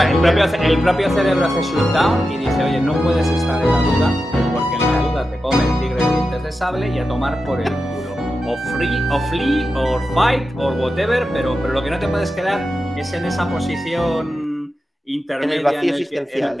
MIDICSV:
0, 0, Header, 1, 6, 480
1, 0, Start_track
1, 0, Key_signature, 5, "major"
1, 0, Tempo, 468384
1, 1090, Time_signature, 4, 2, 24, 8
1, 5892, Tempo, 482315
1, 6852, Key_signature, 2, "minor"
1, 12612, Tempo, 490597
1, 14511, End_track
2, 0, Start_track
2, 0, Title_t, "Violin section"
2, 0, Program_c, 0, 48
2, 0, Note_on_c, 0, 85, 85
2, 111, Note_off_c, 0, 85, 0
2, 370, Note_on_c, 0, 80, 70
2, 595, Note_off_c, 0, 80, 0
2, 617, Note_on_c, 0, 83, 84
2, 1092, Note_on_c, 0, 85, 91
2, 1093, Note_off_c, 0, 83, 0
2, 1309, Note_off_c, 0, 85, 0
2, 1322, Note_on_c, 0, 85, 100
2, 1767, Note_off_c, 0, 85, 0
2, 1806, Note_on_c, 0, 89, 92
2, 2026, Note_off_c, 0, 89, 0
2, 2279, Note_on_c, 0, 81, 80
2, 2500, Note_off_c, 0, 81, 0
2, 2526, Note_on_c, 0, 78, 83
2, 3000, Note_off_c, 0, 78, 0
2, 3014, Note_on_c, 0, 80, 98
2, 3244, Note_off_c, 0, 80, 0
2, 3255, Note_on_c, 0, 80, 102
2, 3692, Note_off_c, 0, 80, 0
2, 3733, Note_on_c, 0, 83, 108
2, 3963, Note_on_c, 0, 82, 102
2, 3964, Note_off_c, 0, 83, 0
2, 4440, Note_off_c, 0, 82, 0
2, 4672, Note_on_c, 0, 83, 107
2, 4900, Note_off_c, 0, 83, 0
2, 4911, Note_on_c, 0, 87, 94
2, 4913, Note_on_c, 0, 83, 90
2, 4914, Note_on_c, 0, 78, 96
2, 5070, Note_off_c, 0, 87, 0
2, 5071, Note_off_c, 0, 83, 0
2, 5072, Note_off_c, 0, 78, 0
2, 5647, Note_on_c, 0, 83, 92
2, 5648, Note_on_c, 0, 78, 92
2, 5649, Note_on_c, 0, 87, 95
2, 5804, Note_off_c, 0, 78, 0
2, 5804, Note_off_c, 0, 83, 0
2, 5805, Note_off_c, 0, 87, 0
2, 6132, Note_on_c, 0, 83, 75
2, 6134, Note_on_c, 0, 87, 87
2, 6135, Note_on_c, 0, 78, 88
2, 6284, Note_off_c, 0, 83, 0
2, 6285, Note_off_c, 0, 87, 0
2, 6286, Note_off_c, 0, 78, 0
2, 14511, End_track
3, 0, Start_track
3, 0, Title_t, "Bandoneon"
3, 0, Program_c, 1, 23
3, 6873, Note_on_c, 1, 74, 59
3, 7355, Note_on_c, 1, 76, 61
3, 7361, Note_off_c, 1, 74, 0
3, 7571, Note_off_c, 1, 76, 0
3, 7591, Note_on_c, 1, 76, 62
3, 7697, Note_off_c, 1, 76, 0
3, 7828, Note_on_c, 1, 74, 67
3, 8303, Note_on_c, 1, 78, 68
3, 8322, Note_off_c, 1, 74, 0
3, 8412, Note_off_c, 1, 78, 0
3, 8546, Note_on_c, 1, 79, 79
3, 9227, Note_off_c, 1, 79, 0
3, 9265, Note_on_c, 1, 81, 81
3, 9487, Note_off_c, 1, 81, 0
3, 9511, Note_on_c, 1, 79, 78
3, 9950, Note_off_c, 1, 79, 0
3, 9971, Note_on_c, 1, 83, 69
3, 10421, Note_off_c, 1, 83, 0
3, 10709, Note_on_c, 1, 71, 65
3, 11178, Note_on_c, 1, 73, 72
3, 11194, Note_off_c, 1, 71, 0
3, 11659, Note_on_c, 1, 71, 61
3, 11669, Note_off_c, 1, 73, 0
3, 12150, Note_on_c, 1, 74, 71
3, 12151, Note_off_c, 1, 71, 0
3, 12589, Note_off_c, 1, 74, 0
3, 12622, Note_on_c, 1, 78, 74
3, 13060, Note_off_c, 1, 78, 0
3, 13096, Note_on_c, 1, 79, 79
3, 13320, Note_off_c, 1, 79, 0
3, 13334, Note_on_c, 1, 79, 73
3, 13441, Note_off_c, 1, 79, 0
3, 13565, Note_on_c, 1, 78, 64
3, 13674, Note_off_c, 1, 78, 0
3, 13819, Note_on_c, 1, 82, 68
3, 14264, Note_off_c, 1, 82, 0
3, 14511, End_track
4, 0, Start_track
4, 0, Title_t, "String section"
4, 0, Program_c, 2, 48
4, 124, Note_on_c, 2, 63, 82
4, 126, Note_on_c, 2, 68, 98
4, 127, Note_on_c, 2, 64, 80
4, 330, Note_off_c, 2, 63, 0
4, 331, Note_off_c, 2, 64, 0
4, 331, Note_off_c, 2, 68, 0
4, 602, Note_on_c, 2, 63, 83
4, 604, Note_on_c, 2, 64, 74
4, 606, Note_on_c, 2, 68, 83
4, 809, Note_off_c, 2, 63, 0
4, 810, Note_off_c, 2, 64, 0
4, 811, Note_off_c, 2, 68, 0
4, 1079, Note_on_c, 2, 61, 83
4, 1080, Note_on_c, 2, 65, 73
4, 1081, Note_on_c, 2, 71, 99
4, 1762, Note_off_c, 2, 61, 0
4, 1762, Note_off_c, 2, 65, 0
4, 1763, Note_off_c, 2, 71, 0
4, 1792, Note_on_c, 2, 61, 79
4, 1794, Note_on_c, 2, 65, 74
4, 1799, Note_on_c, 2, 71, 91
4, 1997, Note_off_c, 2, 61, 0
4, 1998, Note_off_c, 2, 65, 0
4, 2001, Note_off_c, 2, 71, 0
4, 2035, Note_on_c, 2, 66, 77
4, 2036, Note_on_c, 2, 64, 93
4, 2039, Note_on_c, 2, 69, 96
4, 2238, Note_off_c, 2, 64, 0
4, 2238, Note_off_c, 2, 66, 0
4, 2240, Note_off_c, 2, 69, 0
4, 2506, Note_on_c, 2, 64, 80
4, 2509, Note_on_c, 2, 66, 76
4, 2510, Note_on_c, 2, 69, 87
4, 2712, Note_off_c, 2, 64, 0
4, 2714, Note_off_c, 2, 66, 0
4, 2714, Note_off_c, 2, 69, 0
4, 2987, Note_on_c, 2, 63, 84
4, 2992, Note_on_c, 2, 68, 93
4, 3674, Note_off_c, 2, 63, 0
4, 3677, Note_off_c, 2, 68, 0
4, 3708, Note_on_c, 2, 68, 86
4, 3709, Note_on_c, 2, 63, 82
4, 3711, Note_on_c, 2, 64, 66
4, 3913, Note_off_c, 2, 63, 0
4, 3913, Note_off_c, 2, 68, 0
4, 3914, Note_off_c, 2, 64, 0
4, 3952, Note_on_c, 2, 58, 90
4, 3953, Note_on_c, 2, 64, 82
4, 3954, Note_on_c, 2, 66, 96
4, 4155, Note_off_c, 2, 58, 0
4, 4156, Note_off_c, 2, 64, 0
4, 4156, Note_off_c, 2, 66, 0
4, 4433, Note_on_c, 2, 58, 78
4, 4438, Note_on_c, 2, 64, 68
4, 4440, Note_on_c, 2, 66, 97
4, 4637, Note_off_c, 2, 58, 0
4, 4640, Note_off_c, 2, 64, 0
4, 4641, Note_off_c, 2, 66, 0
4, 4922, Note_on_c, 2, 63, 92
4, 4923, Note_on_c, 2, 66, 86
4, 4924, Note_on_c, 2, 59, 100
4, 5077, Note_off_c, 2, 63, 0
4, 5077, Note_off_c, 2, 66, 0
4, 5078, Note_off_c, 2, 59, 0
4, 5645, Note_on_c, 2, 59, 95
4, 5645, Note_on_c, 2, 63, 89
4, 5646, Note_on_c, 2, 66, 90
4, 5802, Note_off_c, 2, 59, 0
4, 5802, Note_off_c, 2, 63, 0
4, 5802, Note_off_c, 2, 66, 0
4, 6123, Note_on_c, 2, 63, 85
4, 6125, Note_on_c, 2, 66, 89
4, 6127, Note_on_c, 2, 59, 80
4, 6279, Note_off_c, 2, 63, 0
4, 6280, Note_off_c, 2, 66, 0
4, 6281, Note_off_c, 2, 59, 0
4, 6846, Note_on_c, 2, 62, 58
4, 6847, Note_on_c, 2, 59, 60
4, 6848, Note_on_c, 2, 66, 61
4, 7539, Note_off_c, 2, 62, 0
4, 7540, Note_off_c, 2, 59, 0
4, 7540, Note_off_c, 2, 66, 0
4, 7575, Note_on_c, 2, 62, 55
4, 7576, Note_on_c, 2, 59, 61
4, 7579, Note_on_c, 2, 66, 75
4, 8266, Note_off_c, 2, 59, 0
4, 8266, Note_off_c, 2, 62, 0
4, 8268, Note_off_c, 2, 66, 0
4, 8298, Note_on_c, 2, 59, 62
4, 8300, Note_on_c, 2, 62, 53
4, 8304, Note_on_c, 2, 66, 67
4, 8504, Note_off_c, 2, 59, 0
4, 8504, Note_off_c, 2, 62, 0
4, 8506, Note_off_c, 2, 66, 0
4, 8781, Note_on_c, 2, 59, 68
4, 8784, Note_on_c, 2, 62, 60
4, 8787, Note_on_c, 2, 67, 71
4, 9466, Note_off_c, 2, 59, 0
4, 9468, Note_off_c, 2, 62, 0
4, 9469, Note_off_c, 2, 67, 0
4, 9505, Note_on_c, 2, 62, 58
4, 9506, Note_on_c, 2, 59, 66
4, 9508, Note_on_c, 2, 67, 74
4, 10184, Note_off_c, 2, 62, 0
4, 10185, Note_off_c, 2, 59, 0
4, 10186, Note_off_c, 2, 67, 0
4, 10217, Note_on_c, 2, 62, 59
4, 10218, Note_on_c, 2, 59, 62
4, 10219, Note_on_c, 2, 67, 62
4, 10420, Note_off_c, 2, 59, 0
4, 10420, Note_off_c, 2, 62, 0
4, 10420, Note_off_c, 2, 67, 0
4, 10699, Note_on_c, 2, 64, 63
4, 10700, Note_on_c, 2, 62, 66
4, 10705, Note_on_c, 2, 67, 74
4, 11378, Note_off_c, 2, 62, 0
4, 11378, Note_off_c, 2, 64, 0
4, 11381, Note_off_c, 2, 67, 0
4, 11407, Note_on_c, 2, 62, 70
4, 11408, Note_on_c, 2, 64, 59
4, 11408, Note_on_c, 2, 67, 72
4, 12095, Note_off_c, 2, 62, 0
4, 12095, Note_off_c, 2, 64, 0
4, 12095, Note_off_c, 2, 67, 0
4, 12128, Note_on_c, 2, 62, 65
4, 12132, Note_on_c, 2, 64, 59
4, 12136, Note_on_c, 2, 67, 64
4, 12333, Note_off_c, 2, 62, 0
4, 12335, Note_off_c, 2, 64, 0
4, 12337, Note_off_c, 2, 67, 0
4, 12616, Note_on_c, 2, 59, 57
4, 12618, Note_on_c, 2, 62, 55
4, 12619, Note_on_c, 2, 66, 68
4, 13294, Note_off_c, 2, 59, 0
4, 13294, Note_off_c, 2, 62, 0
4, 13295, Note_off_c, 2, 66, 0
4, 13329, Note_on_c, 2, 62, 58
4, 13330, Note_on_c, 2, 59, 63
4, 13331, Note_on_c, 2, 66, 63
4, 13530, Note_off_c, 2, 59, 0
4, 13530, Note_off_c, 2, 62, 0
4, 13531, Note_off_c, 2, 66, 0
4, 13564, Note_on_c, 2, 58, 66
4, 13565, Note_on_c, 2, 61, 61
4, 13566, Note_on_c, 2, 66, 80
4, 13768, Note_off_c, 2, 58, 0
4, 13769, Note_off_c, 2, 61, 0
4, 13769, Note_off_c, 2, 66, 0
4, 14044, Note_on_c, 2, 58, 62
4, 14046, Note_on_c, 2, 61, 56
4, 14049, Note_on_c, 2, 66, 71
4, 14251, Note_off_c, 2, 58, 0
4, 14252, Note_off_c, 2, 61, 0
4, 14253, Note_off_c, 2, 66, 0
4, 14511, End_track
5, 0, Start_track
5, 0, Title_t, "Grand piano"
5, 0, Program_c, 3, 0
5, 120, Note_on_c, 3, 52, 86
5, 123, Note_on_c, 3, 40, 85
5, 124, Note_on_c, 3, 63, 62
5, 125, Note_on_c, 3, 59, 61
5, 126, Note_on_c, 3, 68, 82
5, 329, Note_off_c, 3, 40, 0
5, 330, Note_off_c, 3, 52, 0
5, 330, Note_off_c, 3, 59, 0
5, 330, Note_off_c, 3, 63, 0
5, 331, Note_off_c, 3, 68, 0
5, 601, Note_on_c, 3, 52, 75
5, 602, Note_on_c, 3, 47, 87
5, 603, Note_on_c, 3, 35, 88
5, 603, Note_on_c, 3, 59, 67
5, 603, Note_on_c, 3, 63, 75
5, 608, Note_on_c, 3, 68, 82
5, 809, Note_off_c, 3, 35, 0
5, 809, Note_off_c, 3, 47, 0
5, 809, Note_off_c, 3, 52, 0
5, 809, Note_off_c, 3, 59, 0
5, 810, Note_off_c, 3, 63, 0
5, 812, Note_off_c, 3, 68, 0
5, 1061, Note_on_c, 3, 53, 69
5, 1076, Note_on_c, 3, 59, 72
5, 1081, Note_on_c, 3, 37, 89
5, 1083, Note_on_c, 3, 49, 92
5, 1086, Note_on_c, 3, 61, 67
5, 1105, Note_on_c, 3, 68, 81
5, 1753, Note_off_c, 3, 53, 0
5, 1761, Note_off_c, 3, 59, 0
5, 1763, Note_off_c, 3, 37, 0
5, 1764, Note_off_c, 3, 49, 0
5, 1765, Note_off_c, 3, 61, 0
5, 1775, Note_off_c, 3, 68, 0
5, 1801, Note_on_c, 3, 53, 80
5, 1802, Note_on_c, 3, 59, 69
5, 1803, Note_on_c, 3, 44, 88
5, 1804, Note_on_c, 3, 32, 83
5, 1805, Note_on_c, 3, 61, 72
5, 1805, Note_on_c, 3, 68, 87
5, 2002, Note_off_c, 3, 53, 0
5, 2002, Note_off_c, 3, 59, 0
5, 2003, Note_off_c, 3, 32, 0
5, 2003, Note_off_c, 3, 44, 0
5, 2004, Note_off_c, 3, 61, 0
5, 2004, Note_off_c, 3, 68, 0
5, 2037, Note_on_c, 3, 52, 74
5, 2040, Note_on_c, 3, 54, 92
5, 2043, Note_on_c, 3, 57, 62
5, 2044, Note_on_c, 3, 42, 88
5, 2047, Note_on_c, 3, 61, 69
5, 2050, Note_on_c, 3, 66, 85
5, 2239, Note_off_c, 3, 52, 0
5, 2240, Note_off_c, 3, 54, 0
5, 2242, Note_off_c, 3, 42, 0
5, 2242, Note_off_c, 3, 57, 0
5, 2243, Note_off_c, 3, 61, 0
5, 2245, Note_off_c, 3, 66, 0
5, 2519, Note_on_c, 3, 52, 75
5, 2520, Note_on_c, 3, 61, 69
5, 2521, Note_on_c, 3, 37, 88
5, 2522, Note_on_c, 3, 49, 92
5, 2523, Note_on_c, 3, 57, 76
5, 2525, Note_on_c, 3, 66, 85
5, 2719, Note_off_c, 3, 52, 0
5, 2719, Note_off_c, 3, 61, 0
5, 2720, Note_off_c, 3, 37, 0
5, 2720, Note_off_c, 3, 49, 0
5, 2721, Note_off_c, 3, 57, 0
5, 2722, Note_off_c, 3, 66, 0
5, 2823, Note_on_c, 3, 37, 49
5, 2879, Note_off_c, 3, 37, 0
5, 2883, Note_on_c, 3, 38, 60
5, 2931, Note_on_c, 3, 39, 71
5, 2939, Note_off_c, 3, 38, 0
5, 2988, Note_on_c, 3, 52, 83
5, 2993, Note_off_c, 3, 39, 0
5, 3003, Note_off_c, 3, 52, 0
5, 3005, Note_on_c, 3, 40, 88
5, 3005, Note_on_c, 3, 59, 67
5, 3010, Note_on_c, 3, 52, 82
5, 3014, Note_on_c, 3, 63, 71
5, 3028, Note_on_c, 3, 68, 88
5, 3683, Note_off_c, 3, 40, 0
5, 3683, Note_off_c, 3, 59, 0
5, 3686, Note_off_c, 3, 52, 0
5, 3688, Note_off_c, 3, 63, 0
5, 3695, Note_off_c, 3, 68, 0
5, 3713, Note_on_c, 3, 59, 77
5, 3714, Note_on_c, 3, 47, 87
5, 3714, Note_on_c, 3, 52, 80
5, 3716, Note_on_c, 3, 35, 85
5, 3718, Note_on_c, 3, 63, 69
5, 3718, Note_on_c, 3, 68, 88
5, 3915, Note_off_c, 3, 59, 0
5, 3916, Note_off_c, 3, 47, 0
5, 3916, Note_off_c, 3, 52, 0
5, 3917, Note_off_c, 3, 35, 0
5, 3918, Note_off_c, 3, 63, 0
5, 3918, Note_off_c, 3, 68, 0
5, 3953, Note_on_c, 3, 58, 70
5, 3956, Note_on_c, 3, 42, 79
5, 3956, Note_on_c, 3, 52, 71
5, 3956, Note_on_c, 3, 61, 62
5, 3958, Note_on_c, 3, 54, 88
5, 3958, Note_on_c, 3, 66, 74
5, 4156, Note_off_c, 3, 58, 0
5, 4157, Note_off_c, 3, 42, 0
5, 4157, Note_off_c, 3, 52, 0
5, 4157, Note_off_c, 3, 61, 0
5, 4158, Note_off_c, 3, 54, 0
5, 4158, Note_off_c, 3, 66, 0
5, 4437, Note_on_c, 3, 52, 76
5, 4439, Note_on_c, 3, 61, 72
5, 4440, Note_on_c, 3, 37, 91
5, 4441, Note_on_c, 3, 58, 63
5, 4442, Note_on_c, 3, 49, 91
5, 4445, Note_on_c, 3, 66, 84
5, 4639, Note_off_c, 3, 52, 0
5, 4640, Note_off_c, 3, 61, 0
5, 4641, Note_off_c, 3, 37, 0
5, 4641, Note_off_c, 3, 58, 0
5, 4642, Note_off_c, 3, 49, 0
5, 4643, Note_off_c, 3, 66, 0
5, 4924, Note_on_c, 3, 51, 91
5, 4927, Note_on_c, 3, 59, 84
5, 4930, Note_on_c, 3, 54, 97
5, 5078, Note_off_c, 3, 51, 0
5, 5080, Note_off_c, 3, 59, 0
5, 5081, Note_off_c, 3, 54, 0
5, 5650, Note_on_c, 3, 51, 93
5, 5650, Note_on_c, 3, 59, 91
5, 5652, Note_on_c, 3, 54, 99
5, 5805, Note_off_c, 3, 51, 0
5, 5805, Note_off_c, 3, 59, 0
5, 5806, Note_off_c, 3, 54, 0
5, 6124, Note_on_c, 3, 51, 96
5, 6126, Note_on_c, 3, 54, 89
5, 6128, Note_on_c, 3, 59, 97
5, 6279, Note_off_c, 3, 51, 0
5, 6281, Note_off_c, 3, 54, 0
5, 6282, Note_off_c, 3, 59, 0
5, 6837, Note_on_c, 3, 50, 53
5, 6848, Note_on_c, 3, 54, 50
5, 6855, Note_on_c, 3, 35, 64
5, 6858, Note_on_c, 3, 47, 65
5, 6864, Note_on_c, 3, 59, 47
5, 6881, Note_on_c, 3, 66, 53
5, 7535, Note_off_c, 3, 50, 0
5, 7540, Note_off_c, 3, 54, 0
5, 7543, Note_off_c, 3, 35, 0
5, 7545, Note_off_c, 3, 47, 0
5, 7548, Note_off_c, 3, 59, 0
5, 7556, Note_off_c, 3, 66, 0
5, 7573, Note_on_c, 3, 50, 59
5, 7583, Note_on_c, 3, 54, 54
5, 7591, Note_on_c, 3, 42, 68
5, 7594, Note_on_c, 3, 30, 62
5, 7597, Note_on_c, 3, 59, 51
5, 7610, Note_on_c, 3, 66, 62
5, 8265, Note_off_c, 3, 50, 0
5, 8270, Note_off_c, 3, 54, 0
5, 8274, Note_off_c, 3, 42, 0
5, 8275, Note_off_c, 3, 30, 0
5, 8276, Note_off_c, 3, 59, 0
5, 8283, Note_off_c, 3, 66, 0
5, 8300, Note_on_c, 3, 54, 54
5, 8303, Note_on_c, 3, 35, 67
5, 8303, Note_on_c, 3, 47, 66
5, 8305, Note_on_c, 3, 50, 55
5, 8305, Note_on_c, 3, 59, 52
5, 8307, Note_on_c, 3, 66, 64
5, 8505, Note_off_c, 3, 54, 0
5, 8506, Note_off_c, 3, 35, 0
5, 8506, Note_off_c, 3, 47, 0
5, 8507, Note_off_c, 3, 50, 0
5, 8507, Note_off_c, 3, 59, 0
5, 8508, Note_off_c, 3, 66, 0
5, 8763, Note_on_c, 3, 50, 59
5, 8778, Note_on_c, 3, 55, 52
5, 8786, Note_on_c, 3, 47, 72
5, 8789, Note_on_c, 3, 35, 62
5, 8793, Note_on_c, 3, 59, 52
5, 8806, Note_on_c, 3, 67, 62
5, 9457, Note_off_c, 3, 50, 0
5, 9465, Note_off_c, 3, 55, 0
5, 9469, Note_off_c, 3, 47, 0
5, 9470, Note_off_c, 3, 35, 0
5, 9472, Note_off_c, 3, 59, 0
5, 9479, Note_off_c, 3, 67, 0
5, 9480, Note_on_c, 3, 50, 54
5, 9487, Note_on_c, 3, 55, 52
5, 9496, Note_on_c, 3, 35, 72
5, 9496, Note_on_c, 3, 47, 63
5, 9502, Note_on_c, 3, 59, 54
5, 9517, Note_on_c, 3, 67, 66
5, 10172, Note_off_c, 3, 50, 0
5, 10175, Note_off_c, 3, 55, 0
5, 10180, Note_off_c, 3, 35, 0
5, 10180, Note_off_c, 3, 47, 0
5, 10183, Note_off_c, 3, 59, 0
5, 10190, Note_off_c, 3, 67, 0
5, 10209, Note_on_c, 3, 35, 69
5, 10212, Note_on_c, 3, 47, 65
5, 10212, Note_on_c, 3, 50, 61
5, 10213, Note_on_c, 3, 55, 52
5, 10218, Note_on_c, 3, 59, 56
5, 10218, Note_on_c, 3, 67, 64
5, 10416, Note_off_c, 3, 35, 0
5, 10417, Note_off_c, 3, 47, 0
5, 10417, Note_off_c, 3, 50, 0
5, 10418, Note_off_c, 3, 55, 0
5, 10420, Note_off_c, 3, 59, 0
5, 10420, Note_off_c, 3, 67, 0
5, 10661, Note_on_c, 3, 50, 56
5, 10674, Note_on_c, 3, 55, 58
5, 10683, Note_on_c, 3, 40, 69
5, 10684, Note_on_c, 3, 52, 65
5, 10691, Note_on_c, 3, 59, 55
5, 10703, Note_on_c, 3, 64, 66
5, 11359, Note_off_c, 3, 50, 0
5, 11365, Note_off_c, 3, 55, 0
5, 11369, Note_off_c, 3, 40, 0
5, 11370, Note_off_c, 3, 52, 0
5, 11374, Note_off_c, 3, 59, 0
5, 11380, Note_off_c, 3, 64, 0
5, 11391, Note_on_c, 3, 50, 61
5, 11407, Note_on_c, 3, 55, 54
5, 11411, Note_on_c, 3, 47, 65
5, 11413, Note_on_c, 3, 35, 67
5, 11417, Note_on_c, 3, 59, 54
5, 11432, Note_on_c, 3, 64, 66
5, 12086, Note_off_c, 3, 50, 0
5, 12094, Note_off_c, 3, 55, 0
5, 12096, Note_off_c, 3, 47, 0
5, 12097, Note_off_c, 3, 35, 0
5, 12099, Note_off_c, 3, 59, 0
5, 12107, Note_off_c, 3, 64, 0
5, 12130, Note_on_c, 3, 50, 59
5, 12131, Note_on_c, 3, 55, 57
5, 12132, Note_on_c, 3, 40, 66
5, 12136, Note_on_c, 3, 52, 73
5, 12137, Note_on_c, 3, 64, 64
5, 12138, Note_on_c, 3, 59, 54
5, 12334, Note_off_c, 3, 50, 0
5, 12334, Note_off_c, 3, 55, 0
5, 12335, Note_off_c, 3, 40, 0
5, 12337, Note_off_c, 3, 52, 0
5, 12337, Note_off_c, 3, 64, 0
5, 12338, Note_off_c, 3, 59, 0
5, 12587, Note_on_c, 3, 50, 53
5, 12601, Note_on_c, 3, 54, 65
5, 12608, Note_on_c, 3, 42, 64
5, 12614, Note_on_c, 3, 59, 53
5, 12627, Note_on_c, 3, 66, 62
5, 13279, Note_off_c, 3, 50, 0
5, 13289, Note_off_c, 3, 42, 0
5, 13289, Note_off_c, 3, 54, 0
5, 13292, Note_off_c, 3, 59, 0
5, 13299, Note_off_c, 3, 66, 0
5, 13323, Note_on_c, 3, 42, 66
5, 13326, Note_on_c, 3, 54, 67
5, 13327, Note_on_c, 3, 50, 61
5, 13327, Note_on_c, 3, 59, 57
5, 13328, Note_on_c, 3, 66, 61
5, 13527, Note_off_c, 3, 42, 0
5, 13529, Note_off_c, 3, 50, 0
5, 13529, Note_off_c, 3, 54, 0
5, 13529, Note_off_c, 3, 59, 0
5, 13529, Note_off_c, 3, 66, 0
5, 13562, Note_on_c, 3, 49, 49
5, 13562, Note_on_c, 3, 54, 63
5, 13567, Note_on_c, 3, 42, 60
5, 13568, Note_on_c, 3, 58, 50
5, 13568, Note_on_c, 3, 66, 61
5, 13767, Note_off_c, 3, 49, 0
5, 13768, Note_off_c, 3, 54, 0
5, 13769, Note_off_c, 3, 42, 0
5, 13770, Note_off_c, 3, 58, 0
5, 13770, Note_off_c, 3, 66, 0
5, 14045, Note_on_c, 3, 49, 64
5, 14047, Note_on_c, 3, 58, 51
5, 14049, Note_on_c, 3, 66, 57
5, 14050, Note_on_c, 3, 54, 50
5, 14051, Note_on_c, 3, 37, 59
5, 14252, Note_off_c, 3, 49, 0
5, 14252, Note_off_c, 3, 58, 0
5, 14253, Note_off_c, 3, 54, 0
5, 14253, Note_off_c, 3, 66, 0
5, 14254, Note_off_c, 3, 37, 0
5, 14511, End_track
6, 0, Start_track
6, 0, Title_t, "Double bass"
6, 0, Program_c, 4, 43
6, 127, Note_on_c, 4, 40, 97
6, 332, Note_off_c, 4, 40, 0
6, 608, Note_on_c, 4, 35, 86
6, 812, Note_off_c, 4, 35, 0
6, 1080, Note_on_c, 4, 37, 93
6, 1762, Note_off_c, 4, 37, 0
6, 1804, Note_on_c, 4, 32, 100
6, 2003, Note_off_c, 4, 32, 0
6, 2033, Note_on_c, 4, 30, 96
6, 2237, Note_off_c, 4, 30, 0
6, 2511, Note_on_c, 4, 37, 85
6, 2715, Note_off_c, 4, 37, 0
6, 2755, Note_on_c, 4, 38, 67
6, 2988, Note_off_c, 4, 38, 0
6, 2994, Note_on_c, 4, 40, 94
6, 3678, Note_off_c, 4, 40, 0
6, 3719, Note_on_c, 4, 35, 99
6, 3918, Note_off_c, 4, 35, 0
6, 3960, Note_on_c, 4, 30, 105
6, 4159, Note_off_c, 4, 30, 0
6, 4436, Note_on_c, 4, 37, 96
6, 4639, Note_off_c, 4, 37, 0
6, 4922, Note_on_c, 4, 35, 92
6, 5102, Note_off_c, 4, 35, 0
6, 5654, Note_on_c, 4, 35, 99
6, 5833, Note_off_c, 4, 35, 0
6, 6141, Note_on_c, 4, 35, 88
6, 6314, Note_off_c, 4, 35, 0
6, 6862, Note_on_c, 4, 35, 69
6, 7547, Note_off_c, 4, 35, 0
6, 7585, Note_on_c, 4, 30, 77
6, 8271, Note_off_c, 4, 30, 0
6, 8307, Note_on_c, 4, 35, 59
6, 8508, Note_off_c, 4, 35, 0
6, 8795, Note_on_c, 4, 35, 73
6, 9473, Note_off_c, 4, 35, 0
6, 9511, Note_on_c, 4, 35, 79
6, 10187, Note_off_c, 4, 35, 0
6, 10220, Note_on_c, 4, 35, 65
6, 10421, Note_off_c, 4, 35, 0
6, 10700, Note_on_c, 4, 40, 70
6, 11378, Note_off_c, 4, 40, 0
6, 11417, Note_on_c, 4, 35, 79
6, 12100, Note_off_c, 4, 35, 0
6, 12136, Note_on_c, 4, 40, 64
6, 12337, Note_off_c, 4, 40, 0
6, 12619, Note_on_c, 4, 30, 67
6, 13295, Note_off_c, 4, 30, 0
6, 13337, Note_on_c, 4, 30, 75
6, 13534, Note_off_c, 4, 30, 0
6, 13571, Note_on_c, 4, 30, 71
6, 13771, Note_off_c, 4, 30, 0
6, 14058, Note_on_c, 4, 37, 64
6, 14257, Note_off_c, 4, 37, 0
6, 14511, End_track
0, 0, End_of_file